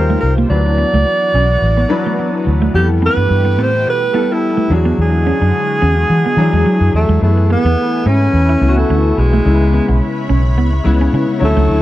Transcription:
Already playing: D#2 F3 G3 C4 D#4 F4 G4 A#4 C5
0.10 A3
0.20 C2 A#4, muted clean electric guitar stroke
0.38 A#3
0.49 D2 E3 F#3 B3 D4 E4 F#4 B4 D5
0.66 muted clean electric guitar stroke
0.78 B3
0.94 C#2 A3
1.34 B1 C#4
1.62 A1
1.77 B3
1.89 F#3 D4 E4 B4, muted clean electric guitar stroke
2.06 A3
2.19 B3
2.47 D2, muted clean electric guitar stroke
2.62 A3
2.73 F2 G3 A3 B3 E4 G4 A4
2.90 muted clean electric guitar stroke
3.02 C4 B4
3.17 G2 B3
3.29 G2, muted clean electric guitar stroke
3.45 B3
3.58 A2 C4
3.63 C5
3.87 B2 B4
4.13 G3 B3 E4 A4
4.32 E4
4.57 A3
4.69 E2 D3 F#3 G#3 D4 E4 F#4 G#4, muted clean electric guitar stroke
4.85 B3
4.98 E2 G#4
5.14 muted clean electric guitar stroke
5.27 C#4
5.41 F#2 D4
5.82 E2 C#4
6.10 E3
6.26 B3
6.37 E3 F#3 D4 E4 G#4, muted clean electric guitar stroke
6.53 E2 G#3
6.66 F#3
6.81 F#2
6.94 E2 A3, muted clean electric guitar stroke
7.09 E2 G#3
7.21 F#2 E3 A3 B3 E4 G#4 B4 G#5
7.37 muted clean electric guitar stroke
7.50 B3
7.64 E2 B3
8.06 G#2 C#4
8.33 E2
8.49 E4
8.61 C#2 E3 A3 B3 E4, muted clean electric guitar stroke
8.69 F#4
8.78 A3 C#4
8.90 D2 C#4
9.18 B1 G#3, muted clean electric guitar stroke
9.33 A3
9.44 C#2 C#3 G#3 B3 E4 C#5 B5
9.61 muted clean electric guitar stroke
9.74 B3
9.89 B1 B3
10.29 B1 C#4
10.57 C#2 B3
10.73 muted clean electric guitar stroke
10.84 C#2 C#3 G#3 B3 E4
11.01 C#4
11.13 C#3 C#4
11.39 D2 D3 F#3 C#4 E4 F#5, muted clean electric guitar stroke
11.44 A3
11.57 C#2 A3
11.69 D2

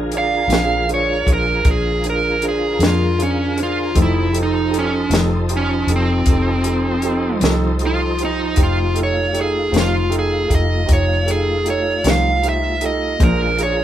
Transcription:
Already playing: A#1 D3 F4 G#4 A#4
0.12 D4 G#4 D5, closed hi-hat
0.18 F5
0.48 A#1 A#2 F3 G#3 D4, closed hi-hat
0.53 D4 G#4 C5, snare
0.88 D4 G#4 C5, closed hi-hat
0.94 C#5
1.27 A#1 D4 G#4 C5, kick, closed hi-hat
1.33 A#4
1.64 A#1 D4 G#4 C5, kick, closed hi-hat
1.71 G#4
2.04 D4 G#4 C5, closed hi-hat
2.10 A#4
2.42 D4 G#4 C5, closed hi-hat
2.49 G#4
2.79 F2 A#2 F3 G#3 D4 G#4 A#4, snare, closed hi-hat
2.86 F4
3.18 D4 G#4 C5, closed hi-hat
3.23 C#4
3.57 D4 G#4 C5, closed hi-hat
3.63 F4
3.94 F1 F2 D#3 F3 A3 C4 D#4 G4 A4 C5 D#5, kick, closed hi-hat
4.02 E4
4.32 D#4 G4 A4, closed hi-hat
4.43 D#4
4.70 D#4 G4 A4, closed hi-hat
4.79 C#4
5.09 F1 F2 D#3 A3 C4 D#4 G4 A4, closed hi-hat
5.14 snare
5.49 D#4 G4 C5, closed hi-hat
5.57 C#4
5.87 F1 D#4 G4 A4, closed hi-hat
5.96 C4
6.26 F1 D#4 G4 A4, kick, closed hi-hat
6.64 D#4 G4 A4, closed hi-hat
7.02 D#4 G4 A4, closed hi-hat
7.41 C2 F2 D#3 A3 C4 D#4 G4 A4, snare, closed hi-hat
7.79 D#4 G4 A4, closed hi-hat
7.86 F4
8.19 D#4 G4 C5, closed hi-hat
8.25 D#4
8.56 F1 A3 D#4 G4 C5, kick, closed hi-hat
8.60 F4
8.93 D#4 G4 A4, closed hi-hat
9.03 C#5
9.33 D#4 G4 A4, closed hi-hat
9.41 G#4
9.71 F1 F2 D#3 A3 C4 D#4 G4 C5, closed hi-hat
9.76 F4, snare
10.09 D#4 G4 A4, closed hi-hat
10.19 G#4
10.48 F1 D#4 G4 A4, kick, closed hi-hat
10.55 D#5
10.86 F1 D#4 G4 C5, kick, closed hi-hat
10.93 C#5
11.26 D#4 G4 A4, closed hi-hat
11.31 G#4
11.64 D#4 G4 A4, closed hi-hat
11.70 C#5
12.04 C2 F2 D#3 A3 C4 D#4 G4 C5, snare, closed hi-hat
12.10 F5
12.42 D#4 G4 C5, closed hi-hat
12.49 E5
12.80 D#4 G4 A4, closed hi-hat
12.86 D#5
13.19 A#1 A#2 F3 G#3 D4 F4 G#4 A#4 C5, kick, closed hi-hat
13.24 A#4
13.59 D4 G#4 C5, closed hi-hat
13.63 C#5

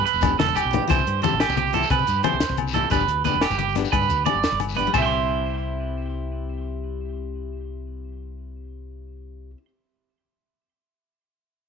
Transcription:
0.06 B4, closed hi-hat, low conga
0.13 E1, shekere
0.21 B3 D4 G4, kick, closed hi-hat, low conga, low agogo, shekere
0.39 E1 A4, snare, closed hi-hat, high conga
0.48 low conga
0.55 G4, closed hi-hat, low conga, low agogo, shekere
0.65 B1
0.71 B3 D4 G4, closed hi-hat, low conga
0.87 C2 E3 C4 E4 G4 C5, kick, closed hi-hat, high conga, low agogo, shekere
0.99 low conga, shekere
1.07 G2, closed hi-hat
1.22 E3 C4 E4 G4 A4, closed hi-hat, high conga, low conga, shekere
1.33 A1
1.40 G4, snare, closed hi-hat, low agogo, shekere
1.49 C2, low conga, shekere
1.57 G4, closed hi-hat, high conga
1.67 shekere
1.73 E3 C4 E4 G4 A4, closed hi-hat, low conga
1.83 shekere
1.90 C3 B4, kick, closed hi-hat, high conga, low agogo
1.99 low conga, shekere
2.07 G2, closed hi-hat, shekere
2.23 E3 C4 E4 G4 C5, closed hi-hat, high conga, low conga, low agogo
2.32 C2, low conga
2.40 snare, closed hi-hat, shekere
2.49 C2, low conga
2.57 closed hi-hat, high conga, low agogo
2.68 shekere
2.73 E3 C4 E4 G4 A4, closed hi-hat, low conga
2.90 G1 B3 D4 G4 B4, kick, closed hi-hat, high conga, low agogo, shekere
3.00 low conga, shekere
3.08 D2, closed hi-hat
3.24 B3 D4 G4 B4, closed hi-hat, high conga, low conga, shekere
3.33 E1, low conga
3.41 G4, snare, closed hi-hat, low agogo, shekere
3.50 G1, low conga, shekere
3.58 G4, closed hi-hat, high conga
3.69 shekere
3.75 B3 D4 G4, snare, closed hi-hat, low conga
3.85 shekere
3.92 G2 B4, kick, closed hi-hat, high conga, low agogo
4.01 low conga, shekere
4.09 D2, closed hi-hat, shekere
4.25 B3 D4 G4 D5, closed hi-hat, high conga, low conga, low agogo
4.34 G1
4.43 snare, closed hi-hat, shekere
4.51 G1, low conga
4.60 closed hi-hat, high conga, low agogo
4.69 shekere
4.75 B3 D4 G4 B4, closed hi-hat, low conga
4.87 G3
4.94 C2 C4 C5, kick, floor tom, china, high conga, low agogo, shekere
4.98 E4 E5
5.02 G4 G5 C6

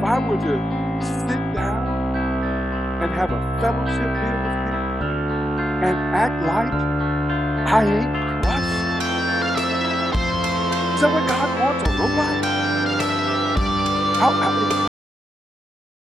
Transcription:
Already playing: A1 A2 B3 C4 E4
0.14 C4
0.43 E4
0.72 C4
1.01 B3
1.29 E4
1.57 C2 C3 E6
1.87 G3
2.14 E4 G6
2.43 G3 A6
2.72 C4
3.00 E4 E6
3.29 C2 C3 E6
3.58 G3
3.86 E4 G6
4.15 G3 A6
4.45 C4
4.72 E4 E6
5.01 D2 D3 F6
5.30 A3
5.58 F4 G6
5.87 A3 A6
6.16 D4
6.43 F4 E6
6.72 D2 D3 F6
7.00 A3
7.30 F4 G6
7.57 A3 A6
7.87 D4
8.14 F4 E6
8.43 F2 F3 C4 E4 A4 C5 A5 E6, kick, ride
8.71 A3
8.99 F3 G5 G6, ride
9.28 A3 A6
9.42 F5
9.56 C4 E5, cross-stick, ride
9.85 E4 E6
10.13 F2 F3 C5 E6, kick, ride
10.42 A3, ride
10.71 F3 G6, ride
10.99 A3 A6
11.28 C4, cross-stick, ride
11.57 E4 E6
11.85 G2 D4 G4 A5 D6, kick, ride
12.14 D3
12.42 F3 G5 F6, ride
12.70 C4 G6
12.86 F5
12.99 D4 E5, cross-stick, ride
13.28 G4 D6
13.55 G2 D5, kick, ride
13.85 D3, ride
14.12 F3 F6, ride
14.42 C4 G6
14.70 D4, cross-stick, ride

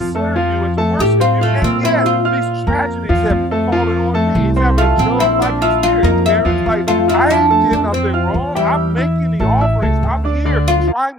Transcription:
Already playing: F2
0.15 A3 A4 A5
0.36 F3 F4 F5
0.77 A3 A4 A5
0.99 A2 G4
1.20 C4 F4 C5 C6
1.41 A3 F4 F5 F6
1.62 A#2 C4
1.83 C4 E4 C5 C6
2.06 F4
2.25 F4 F5 F6
2.67 F2 A#3 A#4 A#5
3.09 E2 F3 F4 F5
3.30 F2
3.51 A3 A4 A5
3.72 F3 F4 F5
4.14 A3 A4 A5
4.35 C2
4.56 C4 C5 C6
4.78 A3 F4 F5 F6
4.98 A#1 C4
5.19 C4 E4 C5 C6
5.42 D4
5.61 E4 F4 F5 F6
5.83 F4
6.03 F2 A#3 D#4 A#4 A#5
6.26 E4
6.45 E2 F3 F4 F5
6.66 F2
6.87 A3 F4 A4 A5
7.08 F3 E4 F4 F5
7.30 D4
7.50 A3 A4 A5
7.71 F2 D4
7.92 C4 C5 C6
8.13 F4 F5 F6
8.34 E2
8.55 G3 E4 G4 G5
8.97 E4 E5 E6
9.39 A1 A3 A4 A5
9.61 E4 E5 E6
9.82 C#2 A3 A4 A5
10.03 D2
10.24 D4 D5 D6
10.45 D3 D4 D5
10.68 F4
10.87 F3 F4 F5

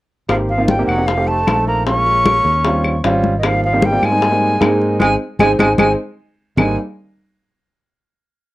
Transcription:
0.29 G#1 F3 A#3 C4 D#4 G4 F5, high bongo, high conga, claves
0.49 F3 F5, high conga
0.58 A#3 C4 D#4 F4
0.68 G3 G5, high bongo, high conga
0.79 A#3 C4 D#4 G4
0.86 F1 F#3 F#5, high conga, claves
0.98 A#3 C4 D#4 G4
1.07 F3 F5, high bongo, high conga
1.17 A3 C4 D#4 G4
1.27 A3 A5, high conga
1.47 A#1 A3 C4 D#4 A4, high bongo, low bongo, high conga, claves
1.67 A#3 A#5, high conga
1.86 G#3 A#3 C#4 F4 C#6, high bongo, high conga
2.06 high bongo, high conga
2.26 high bongo, high conga, claves
2.45 D#2, high bongo
2.64 G3 C4 C#4 F4, high bongo, high conga
2.84 high bongo, high conga, claves
3.04 G#1 G3 C4 C#4 F4, high bongo, low bongo, high conga
3.24 high conga
3.38 D#3 D#5
3.43 F3 G3 A#3 C4 D#4 F5, high bongo, high conga, claves
3.64 F3 F5, high conga
3.73 G3 A#3 C4 D#4
3.82 G3 G5, high bongo, high conga
3.92 G3 A#3 C4 F4
4.02 G#2 G#3 G#5, high conga, claves
4.12 G3 A#3 C4 D#4
4.22 high bongo, high conga
4.31 G3 A#3 C4 D#4
4.42 high conga
4.61 G#2 G#3 A#3 C4 D#4, high bongo, low bongo, high conga, claves
4.82 high conga
4.99 G#1 G#3 C4 D#4 G#5, high bongo, high conga, claves
5.39 G#1 G#3 C4 D#4 G#5, high bongo, high conga, claves
5.58 G#1 G#3 C4 D#4 G#5, high bongo, high conga, claves
5.78 G#1 G#3 C4 D#4 G#5, high bongo, high conga, claves
6.57 G#1 G3 G#3 A#3 C4 D#4 G#5, low bongo, low conga, claves

